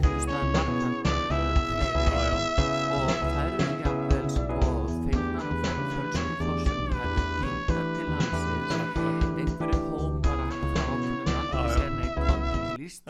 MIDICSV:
0, 0, Header, 1, 6, 480
1, 0, Start_track
1, 0, Tempo, 510638
1, 32, Time_signature, 5, 2, 24, 8
1, 11995, End_track
2, 0, Start_track
2, 0, Title_t, "Trumpet"
2, 0, Program_c, 0, 56
2, 30, Note_on_c, 0, 68, 86
2, 253, Note_off_c, 0, 68, 0
2, 257, Note_on_c, 0, 73, 90
2, 943, Note_off_c, 0, 73, 0
2, 982, Note_on_c, 0, 74, 102
2, 1231, Note_on_c, 0, 76, 110
2, 1245, Note_off_c, 0, 74, 0
2, 4340, Note_off_c, 0, 76, 0
2, 4846, Note_on_c, 0, 67, 84
2, 5073, Note_on_c, 0, 71, 89
2, 5087, Note_off_c, 0, 67, 0
2, 5792, Note_on_c, 0, 73, 90
2, 5806, Note_off_c, 0, 71, 0
2, 6020, Note_on_c, 0, 74, 93
2, 6034, Note_off_c, 0, 73, 0
2, 6254, Note_off_c, 0, 74, 0
2, 6259, Note_on_c, 0, 74, 94
2, 6517, Note_on_c, 0, 71, 93
2, 6531, Note_off_c, 0, 74, 0
2, 6989, Note_on_c, 0, 73, 89
2, 7003, Note_off_c, 0, 71, 0
2, 7240, Note_on_c, 0, 71, 89
2, 7254, Note_off_c, 0, 73, 0
2, 9155, Note_off_c, 0, 71, 0
2, 9622, Note_on_c, 0, 68, 82
2, 9877, Note_on_c, 0, 73, 82
2, 9891, Note_off_c, 0, 68, 0
2, 10587, Note_on_c, 0, 74, 88
2, 10601, Note_off_c, 0, 73, 0
2, 10836, Note_on_c, 0, 76, 92
2, 10850, Note_off_c, 0, 74, 0
2, 11995, Note_off_c, 0, 76, 0
2, 11995, End_track
3, 0, Start_track
3, 0, Title_t, "Clean electric guitar"
3, 0, Program_c, 1, 27
3, 32, Note_on_c, 1, 56, 72
3, 254, Note_off_c, 1, 56, 0
3, 274, Note_on_c, 1, 61, 83
3, 951, Note_off_c, 1, 61, 0
3, 991, Note_on_c, 1, 62, 70
3, 1226, Note_off_c, 1, 62, 0
3, 1226, Note_on_c, 1, 64, 88
3, 4338, Note_off_c, 1, 64, 0
3, 11995, End_track
4, 0, Start_track
4, 0, Title_t, "Tine electric piano"
4, 0, Program_c, 2, 4
4, 42, Note_on_c, 2, 54, 76
4, 43, Note_on_c, 2, 59, 69
4, 44, Note_on_c, 2, 68, 74
4, 46, Note_on_c, 2, 64, 73
4, 557, Note_off_c, 2, 54, 0
4, 558, Note_off_c, 2, 59, 0
4, 558, Note_off_c, 2, 68, 0
4, 559, Note_off_c, 2, 64, 0
4, 637, Note_on_c, 2, 54, 71
4, 637, Note_on_c, 2, 59, 72
4, 638, Note_on_c, 2, 64, 70
4, 640, Note_on_c, 2, 68, 87
4, 1153, Note_off_c, 2, 59, 0
4, 1154, Note_off_c, 2, 54, 0
4, 1154, Note_off_c, 2, 64, 0
4, 1155, Note_off_c, 2, 68, 0
4, 1227, Note_on_c, 2, 54, 77
4, 1229, Note_on_c, 2, 59, 71
4, 1229, Note_on_c, 2, 64, 74
4, 1231, Note_on_c, 2, 68, 88
4, 1747, Note_off_c, 2, 54, 0
4, 1749, Note_off_c, 2, 59, 0
4, 1749, Note_off_c, 2, 64, 0
4, 1749, Note_off_c, 2, 68, 0
4, 1827, Note_on_c, 2, 59, 86
4, 1827, Note_on_c, 2, 64, 92
4, 1828, Note_on_c, 2, 54, 89
4, 1831, Note_on_c, 2, 68, 93
4, 2346, Note_off_c, 2, 64, 0
4, 2347, Note_off_c, 2, 54, 0
4, 2347, Note_off_c, 2, 59, 0
4, 2349, Note_off_c, 2, 68, 0
4, 2423, Note_on_c, 2, 59, 87
4, 2425, Note_on_c, 2, 54, 94
4, 2426, Note_on_c, 2, 64, 82
4, 2426, Note_on_c, 2, 68, 106
4, 2944, Note_off_c, 2, 59, 0
4, 2945, Note_off_c, 2, 54, 0
4, 2945, Note_off_c, 2, 64, 0
4, 2945, Note_off_c, 2, 68, 0
4, 3019, Note_on_c, 2, 54, 86
4, 3021, Note_on_c, 2, 59, 75
4, 3022, Note_on_c, 2, 64, 75
4, 3023, Note_on_c, 2, 68, 96
4, 3542, Note_off_c, 2, 54, 0
4, 3542, Note_off_c, 2, 59, 0
4, 3543, Note_off_c, 2, 64, 0
4, 3544, Note_off_c, 2, 68, 0
4, 3619, Note_on_c, 2, 59, 86
4, 3623, Note_on_c, 2, 54, 90
4, 3623, Note_on_c, 2, 64, 79
4, 3627, Note_on_c, 2, 68, 100
4, 4107, Note_on_c, 2, 74, 61
4, 4141, Note_off_c, 2, 59, 0
4, 4143, Note_off_c, 2, 54, 0
4, 4143, Note_off_c, 2, 64, 0
4, 4145, Note_off_c, 2, 68, 0
4, 4218, Note_on_c, 2, 54, 91
4, 4221, Note_on_c, 2, 59, 78
4, 4223, Note_on_c, 2, 64, 76
4, 4223, Note_on_c, 2, 68, 95
4, 4326, Note_off_c, 2, 74, 0
4, 4345, Note_on_c, 2, 76, 66
4, 4565, Note_off_c, 2, 76, 0
4, 4589, Note_on_c, 2, 80, 56
4, 4741, Note_off_c, 2, 54, 0
4, 4742, Note_off_c, 2, 59, 0
4, 4743, Note_off_c, 2, 64, 0
4, 4743, Note_off_c, 2, 68, 0
4, 4807, Note_off_c, 2, 80, 0
4, 4821, Note_on_c, 2, 62, 65
4, 4823, Note_on_c, 2, 52, 63
4, 4824, Note_on_c, 2, 57, 60
4, 4824, Note_on_c, 2, 67, 72
4, 5343, Note_off_c, 2, 52, 0
4, 5343, Note_off_c, 2, 62, 0
4, 5344, Note_off_c, 2, 57, 0
4, 5344, Note_off_c, 2, 67, 0
4, 5413, Note_on_c, 2, 52, 65
4, 5417, Note_on_c, 2, 67, 71
4, 5418, Note_on_c, 2, 57, 62
4, 5422, Note_on_c, 2, 62, 61
4, 5939, Note_off_c, 2, 52, 0
4, 5941, Note_off_c, 2, 57, 0
4, 5941, Note_off_c, 2, 67, 0
4, 5943, Note_off_c, 2, 62, 0
4, 6020, Note_on_c, 2, 52, 63
4, 6020, Note_on_c, 2, 57, 65
4, 6022, Note_on_c, 2, 62, 66
4, 6022, Note_on_c, 2, 67, 68
4, 6543, Note_off_c, 2, 52, 0
4, 6543, Note_off_c, 2, 57, 0
4, 6544, Note_off_c, 2, 62, 0
4, 6544, Note_off_c, 2, 67, 0
4, 6620, Note_on_c, 2, 52, 78
4, 6621, Note_on_c, 2, 57, 63
4, 6621, Note_on_c, 2, 67, 74
4, 6622, Note_on_c, 2, 62, 62
4, 7144, Note_off_c, 2, 52, 0
4, 7144, Note_off_c, 2, 57, 0
4, 7144, Note_off_c, 2, 62, 0
4, 7144, Note_off_c, 2, 67, 0
4, 7221, Note_on_c, 2, 62, 64
4, 7223, Note_on_c, 2, 52, 67
4, 7223, Note_on_c, 2, 57, 64
4, 7226, Note_on_c, 2, 67, 73
4, 7745, Note_off_c, 2, 62, 0
4, 7746, Note_off_c, 2, 52, 0
4, 7746, Note_off_c, 2, 57, 0
4, 7747, Note_off_c, 2, 67, 0
4, 7829, Note_on_c, 2, 57, 81
4, 7830, Note_on_c, 2, 52, 71
4, 7830, Note_on_c, 2, 62, 68
4, 7832, Note_on_c, 2, 67, 90
4, 8350, Note_off_c, 2, 52, 0
4, 8350, Note_off_c, 2, 57, 0
4, 8350, Note_off_c, 2, 62, 0
4, 8351, Note_off_c, 2, 67, 0
4, 8427, Note_on_c, 2, 52, 80
4, 8429, Note_on_c, 2, 67, 93
4, 8431, Note_on_c, 2, 62, 76
4, 8433, Note_on_c, 2, 57, 81
4, 8950, Note_off_c, 2, 52, 0
4, 8950, Note_off_c, 2, 67, 0
4, 8952, Note_off_c, 2, 57, 0
4, 8952, Note_off_c, 2, 62, 0
4, 9027, Note_on_c, 2, 57, 73
4, 9030, Note_on_c, 2, 52, 83
4, 9032, Note_on_c, 2, 62, 84
4, 9032, Note_on_c, 2, 67, 101
4, 9550, Note_off_c, 2, 57, 0
4, 9552, Note_off_c, 2, 52, 0
4, 9553, Note_off_c, 2, 62, 0
4, 9553, Note_off_c, 2, 67, 0
4, 9624, Note_on_c, 2, 64, 79
4, 9626, Note_on_c, 2, 49, 67
4, 9627, Note_on_c, 2, 54, 66
4, 9629, Note_on_c, 2, 59, 68
4, 10150, Note_off_c, 2, 64, 0
4, 10151, Note_off_c, 2, 49, 0
4, 10151, Note_off_c, 2, 54, 0
4, 10152, Note_off_c, 2, 59, 0
4, 10224, Note_on_c, 2, 49, 74
4, 10225, Note_on_c, 2, 59, 66
4, 10227, Note_on_c, 2, 54, 64
4, 10231, Note_on_c, 2, 64, 73
4, 10751, Note_off_c, 2, 49, 0
4, 10751, Note_off_c, 2, 59, 0
4, 10752, Note_off_c, 2, 54, 0
4, 10754, Note_off_c, 2, 64, 0
4, 10836, Note_on_c, 2, 54, 68
4, 10836, Note_on_c, 2, 59, 62
4, 10837, Note_on_c, 2, 49, 73
4, 10838, Note_on_c, 2, 64, 76
4, 11357, Note_off_c, 2, 54, 0
4, 11357, Note_off_c, 2, 59, 0
4, 11358, Note_off_c, 2, 49, 0
4, 11359, Note_off_c, 2, 64, 0
4, 11435, Note_on_c, 2, 49, 84
4, 11435, Note_on_c, 2, 54, 78
4, 11438, Note_on_c, 2, 64, 100
4, 11440, Note_on_c, 2, 59, 78
4, 11958, Note_off_c, 2, 49, 0
4, 11958, Note_off_c, 2, 54, 0
4, 11960, Note_off_c, 2, 59, 0
4, 11960, Note_off_c, 2, 64, 0
4, 11995, End_track
5, 0, Start_track
5, 0, Title_t, "Fingered electric bass"
5, 0, Program_c, 3, 33
5, 36, Note_on_c, 3, 37, 103
5, 260, Note_off_c, 3, 37, 0
5, 397, Note_on_c, 3, 37, 99
5, 620, Note_off_c, 3, 37, 0
5, 625, Note_on_c, 3, 47, 74
5, 854, Note_off_c, 3, 47, 0
5, 988, Note_on_c, 3, 37, 83
5, 1101, Note_off_c, 3, 37, 0
5, 1222, Note_on_c, 3, 37, 96
5, 1451, Note_off_c, 3, 37, 0
5, 1592, Note_on_c, 3, 32, 77
5, 1702, Note_off_c, 3, 32, 0
5, 1831, Note_on_c, 3, 37, 91
5, 2182, Note_off_c, 3, 37, 0
5, 2182, Note_on_c, 3, 32, 79
5, 2296, Note_off_c, 3, 32, 0
5, 2427, Note_on_c, 3, 49, 110
5, 2783, Note_on_c, 3, 37, 79
5, 2797, Note_off_c, 3, 49, 0
5, 2896, Note_off_c, 3, 37, 0
5, 3028, Note_on_c, 3, 37, 76
5, 3251, Note_off_c, 3, 37, 0
5, 3382, Note_on_c, 3, 49, 103
5, 3495, Note_off_c, 3, 49, 0
5, 3620, Note_on_c, 3, 49, 96
5, 3961, Note_off_c, 3, 49, 0
5, 3988, Note_on_c, 3, 49, 74
5, 4093, Note_off_c, 3, 49, 0
5, 4099, Note_on_c, 3, 35, 72
5, 4314, Note_off_c, 3, 35, 0
5, 4340, Note_on_c, 3, 37, 74
5, 4555, Note_off_c, 3, 37, 0
5, 4588, Note_on_c, 3, 40, 72
5, 4799, Note_off_c, 3, 40, 0
5, 4817, Note_on_c, 3, 40, 91
5, 5045, Note_off_c, 3, 40, 0
5, 5180, Note_on_c, 3, 40, 85
5, 5407, Note_off_c, 3, 40, 0
5, 5425, Note_on_c, 3, 49, 68
5, 5649, Note_off_c, 3, 49, 0
5, 5774, Note_on_c, 3, 40, 79
5, 5890, Note_off_c, 3, 40, 0
5, 6016, Note_on_c, 3, 40, 90
5, 6245, Note_off_c, 3, 40, 0
5, 6377, Note_on_c, 3, 35, 72
5, 6492, Note_off_c, 3, 35, 0
5, 6618, Note_on_c, 3, 40, 80
5, 6984, Note_off_c, 3, 40, 0
5, 6984, Note_on_c, 3, 35, 68
5, 7096, Note_off_c, 3, 35, 0
5, 7225, Note_on_c, 3, 52, 93
5, 7586, Note_on_c, 3, 40, 67
5, 7600, Note_off_c, 3, 52, 0
5, 7698, Note_off_c, 3, 40, 0
5, 7821, Note_on_c, 3, 40, 71
5, 8050, Note_off_c, 3, 40, 0
5, 8180, Note_on_c, 3, 52, 82
5, 8295, Note_off_c, 3, 52, 0
5, 8418, Note_on_c, 3, 52, 95
5, 8763, Note_off_c, 3, 52, 0
5, 8794, Note_on_c, 3, 52, 68
5, 8903, Note_off_c, 3, 52, 0
5, 9025, Note_on_c, 3, 52, 72
5, 9368, Note_off_c, 3, 52, 0
5, 9382, Note_on_c, 3, 38, 73
5, 9622, Note_off_c, 3, 38, 0
5, 9622, Note_on_c, 3, 37, 91
5, 9853, Note_off_c, 3, 37, 0
5, 9988, Note_on_c, 3, 37, 94
5, 10216, Note_off_c, 3, 37, 0
5, 10227, Note_on_c, 3, 47, 65
5, 10456, Note_off_c, 3, 47, 0
5, 10589, Note_on_c, 3, 37, 83
5, 10703, Note_off_c, 3, 37, 0
5, 10833, Note_on_c, 3, 37, 98
5, 11060, Note_off_c, 3, 37, 0
5, 11197, Note_on_c, 3, 32, 59
5, 11309, Note_off_c, 3, 32, 0
5, 11438, Note_on_c, 3, 37, 80
5, 11789, Note_off_c, 3, 37, 0
5, 11789, Note_on_c, 3, 32, 73
5, 11905, Note_off_c, 3, 32, 0
5, 11995, End_track
6, 0, Start_track
6, 0, Title_t, "Drums"
6, 32, Note_on_c, 9, 36, 112
6, 33, Note_on_c, 9, 42, 74
6, 126, Note_off_c, 9, 36, 0
6, 127, Note_off_c, 9, 42, 0
6, 273, Note_on_c, 9, 42, 57
6, 367, Note_off_c, 9, 42, 0
6, 510, Note_on_c, 9, 38, 109
6, 510, Note_on_c, 9, 42, 86
6, 604, Note_off_c, 9, 38, 0
6, 604, Note_off_c, 9, 42, 0
6, 748, Note_on_c, 9, 42, 64
6, 842, Note_off_c, 9, 42, 0
6, 983, Note_on_c, 9, 38, 102
6, 983, Note_on_c, 9, 42, 82
6, 1077, Note_off_c, 9, 38, 0
6, 1077, Note_off_c, 9, 42, 0
6, 1224, Note_on_c, 9, 42, 64
6, 1318, Note_off_c, 9, 42, 0
6, 1464, Note_on_c, 9, 42, 84
6, 1465, Note_on_c, 9, 36, 110
6, 1558, Note_off_c, 9, 42, 0
6, 1559, Note_off_c, 9, 36, 0
6, 1706, Note_on_c, 9, 36, 74
6, 1709, Note_on_c, 9, 42, 58
6, 1800, Note_off_c, 9, 36, 0
6, 1803, Note_off_c, 9, 42, 0
6, 1944, Note_on_c, 9, 42, 85
6, 1946, Note_on_c, 9, 36, 112
6, 2038, Note_off_c, 9, 42, 0
6, 2040, Note_off_c, 9, 36, 0
6, 2183, Note_on_c, 9, 42, 57
6, 2184, Note_on_c, 9, 36, 69
6, 2277, Note_off_c, 9, 42, 0
6, 2278, Note_off_c, 9, 36, 0
6, 2424, Note_on_c, 9, 36, 106
6, 2425, Note_on_c, 9, 42, 86
6, 2518, Note_off_c, 9, 36, 0
6, 2519, Note_off_c, 9, 42, 0
6, 2660, Note_on_c, 9, 42, 53
6, 2754, Note_off_c, 9, 42, 0
6, 2896, Note_on_c, 9, 38, 115
6, 2896, Note_on_c, 9, 42, 78
6, 2990, Note_off_c, 9, 38, 0
6, 2990, Note_off_c, 9, 42, 0
6, 3134, Note_on_c, 9, 42, 54
6, 3228, Note_off_c, 9, 42, 0
6, 3374, Note_on_c, 9, 38, 99
6, 3374, Note_on_c, 9, 42, 65
6, 3468, Note_off_c, 9, 38, 0
6, 3468, Note_off_c, 9, 42, 0
6, 3620, Note_on_c, 9, 42, 60
6, 3621, Note_on_c, 9, 36, 70
6, 3714, Note_off_c, 9, 42, 0
6, 3715, Note_off_c, 9, 36, 0
6, 3859, Note_on_c, 9, 36, 108
6, 3859, Note_on_c, 9, 42, 74
6, 3953, Note_off_c, 9, 36, 0
6, 3953, Note_off_c, 9, 42, 0
6, 4100, Note_on_c, 9, 36, 72
6, 4100, Note_on_c, 9, 42, 61
6, 4194, Note_off_c, 9, 36, 0
6, 4194, Note_off_c, 9, 42, 0
6, 4338, Note_on_c, 9, 38, 36
6, 4338, Note_on_c, 9, 42, 94
6, 4339, Note_on_c, 9, 36, 102
6, 4432, Note_off_c, 9, 38, 0
6, 4432, Note_off_c, 9, 42, 0
6, 4433, Note_off_c, 9, 36, 0
6, 4582, Note_on_c, 9, 42, 58
6, 4676, Note_off_c, 9, 42, 0
6, 4820, Note_on_c, 9, 36, 99
6, 4822, Note_on_c, 9, 42, 72
6, 4914, Note_off_c, 9, 36, 0
6, 4916, Note_off_c, 9, 42, 0
6, 5061, Note_on_c, 9, 38, 29
6, 5061, Note_on_c, 9, 42, 50
6, 5155, Note_off_c, 9, 38, 0
6, 5155, Note_off_c, 9, 42, 0
6, 5298, Note_on_c, 9, 38, 100
6, 5298, Note_on_c, 9, 42, 77
6, 5392, Note_off_c, 9, 38, 0
6, 5392, Note_off_c, 9, 42, 0
6, 5543, Note_on_c, 9, 38, 28
6, 5543, Note_on_c, 9, 42, 52
6, 5637, Note_off_c, 9, 38, 0
6, 5637, Note_off_c, 9, 42, 0
6, 5778, Note_on_c, 9, 38, 101
6, 5778, Note_on_c, 9, 42, 59
6, 5872, Note_off_c, 9, 38, 0
6, 5872, Note_off_c, 9, 42, 0
6, 6024, Note_on_c, 9, 42, 52
6, 6118, Note_off_c, 9, 42, 0
6, 6261, Note_on_c, 9, 36, 102
6, 6265, Note_on_c, 9, 42, 72
6, 6355, Note_off_c, 9, 36, 0
6, 6359, Note_off_c, 9, 42, 0
6, 6501, Note_on_c, 9, 36, 71
6, 6505, Note_on_c, 9, 42, 50
6, 6595, Note_off_c, 9, 36, 0
6, 6599, Note_off_c, 9, 42, 0
6, 6743, Note_on_c, 9, 36, 93
6, 6743, Note_on_c, 9, 42, 78
6, 6837, Note_off_c, 9, 36, 0
6, 6837, Note_off_c, 9, 42, 0
6, 6984, Note_on_c, 9, 36, 62
6, 6990, Note_on_c, 9, 42, 49
6, 7078, Note_off_c, 9, 36, 0
6, 7084, Note_off_c, 9, 42, 0
6, 7223, Note_on_c, 9, 36, 91
6, 7223, Note_on_c, 9, 42, 74
6, 7317, Note_off_c, 9, 36, 0
6, 7317, Note_off_c, 9, 42, 0
6, 7464, Note_on_c, 9, 42, 55
6, 7558, Note_off_c, 9, 42, 0
6, 7708, Note_on_c, 9, 38, 98
6, 7708, Note_on_c, 9, 42, 68
6, 7802, Note_off_c, 9, 38, 0
6, 7802, Note_off_c, 9, 42, 0
6, 7942, Note_on_c, 9, 42, 55
6, 8036, Note_off_c, 9, 42, 0
6, 8179, Note_on_c, 9, 38, 92
6, 8179, Note_on_c, 9, 42, 71
6, 8273, Note_off_c, 9, 38, 0
6, 8273, Note_off_c, 9, 42, 0
6, 8416, Note_on_c, 9, 42, 59
6, 8420, Note_on_c, 9, 36, 61
6, 8510, Note_off_c, 9, 42, 0
6, 8514, Note_off_c, 9, 36, 0
6, 8660, Note_on_c, 9, 36, 101
6, 8660, Note_on_c, 9, 42, 80
6, 8754, Note_off_c, 9, 36, 0
6, 8754, Note_off_c, 9, 42, 0
6, 8903, Note_on_c, 9, 36, 73
6, 8905, Note_on_c, 9, 42, 59
6, 8997, Note_off_c, 9, 36, 0
6, 8999, Note_off_c, 9, 42, 0
6, 9141, Note_on_c, 9, 42, 85
6, 9143, Note_on_c, 9, 36, 97
6, 9235, Note_off_c, 9, 42, 0
6, 9237, Note_off_c, 9, 36, 0
6, 9386, Note_on_c, 9, 42, 53
6, 9480, Note_off_c, 9, 42, 0
6, 9623, Note_on_c, 9, 42, 75
6, 9625, Note_on_c, 9, 36, 100
6, 9717, Note_off_c, 9, 42, 0
6, 9719, Note_off_c, 9, 36, 0
6, 9871, Note_on_c, 9, 38, 30
6, 9871, Note_on_c, 9, 42, 54
6, 9965, Note_off_c, 9, 38, 0
6, 9965, Note_off_c, 9, 42, 0
6, 10109, Note_on_c, 9, 38, 112
6, 10109, Note_on_c, 9, 42, 75
6, 10203, Note_off_c, 9, 38, 0
6, 10203, Note_off_c, 9, 42, 0
6, 10353, Note_on_c, 9, 38, 31
6, 10353, Note_on_c, 9, 42, 54
6, 10447, Note_off_c, 9, 38, 0
6, 10447, Note_off_c, 9, 42, 0
6, 10586, Note_on_c, 9, 38, 96
6, 10586, Note_on_c, 9, 42, 64
6, 10680, Note_off_c, 9, 38, 0
6, 10680, Note_off_c, 9, 42, 0
6, 10829, Note_on_c, 9, 42, 53
6, 10923, Note_off_c, 9, 42, 0
6, 11065, Note_on_c, 9, 42, 70
6, 11067, Note_on_c, 9, 36, 109
6, 11159, Note_off_c, 9, 42, 0
6, 11161, Note_off_c, 9, 36, 0
6, 11309, Note_on_c, 9, 36, 65
6, 11309, Note_on_c, 9, 42, 48
6, 11403, Note_off_c, 9, 36, 0
6, 11403, Note_off_c, 9, 42, 0
6, 11550, Note_on_c, 9, 36, 98
6, 11554, Note_on_c, 9, 42, 80
6, 11644, Note_off_c, 9, 36, 0
6, 11648, Note_off_c, 9, 42, 0
6, 11786, Note_on_c, 9, 42, 59
6, 11788, Note_on_c, 9, 36, 68
6, 11880, Note_off_c, 9, 42, 0
6, 11882, Note_off_c, 9, 36, 0
6, 11995, End_track
0, 0, End_of_file